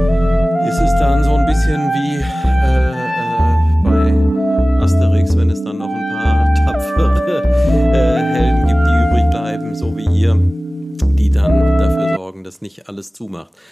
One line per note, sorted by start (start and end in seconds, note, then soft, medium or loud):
0.00 0.43 F1 loud
0.00 3.36 E3 medium
0.00 3.33 F3 medium
0.00 3.35 C4 medium
0.00 3.38 A4 medium
0.08 0.54 E5 loud
0.55 1.51 F5 loud
0.78 0.98 F1 medium
1.01 1.43 A1 loud
1.49 1.70 A1 loud
1.49 2.44 G5 loud
2.20 2.30 C2 soft
2.44 2.86 C2 loud
2.44 2.89 G5 loud
2.93 3.60 A5 loud
3.39 3.81 D#2 medium
3.83 4.29 D2 loud
3.83 7.62 G3 medium
3.83 7.63 C4 medium
3.88 7.65 D4 medium
3.88 4.02 E5 loud
3.92 7.66 A4 medium
4.36 5.26 E5 medium
4.58 4.79 C2 medium
4.82 5.24 F2 loud
5.30 5.51 E2 medium
5.79 6.75 G5 loud
6.25 6.67 D2 medium
6.73 6.82 C2 soft
6.73 7.70 D5 medium
6.96 7.17 C2 medium
7.44 7.65 B1 medium
7.64 8.10 A#1 loud
7.64 11.43 E3 medium
7.64 11.44 C4 medium
7.69 11.46 D4 medium
7.69 8.18 E5 loud
7.73 11.47 A4 medium
8.16 8.63 G5 loud
8.39 8.60 A#1 medium
8.63 9.05 D2 loud
8.63 9.55 F5 medium
9.11 9.32 D2 medium
9.82 9.92 F2 medium
10.06 10.48 F2 medium
11.02 11.43 C#2 medium
11.43 12.17 E3 medium
11.43 11.52 D#5 medium
11.48 11.91 C2 loud
11.48 12.17 C4 medium
11.48 12.17 D4 medium
11.48 11.97 E5 loud
11.54 11.58 G#4 medium
11.61 12.17 A4 medium
11.97 12.17 E5 loud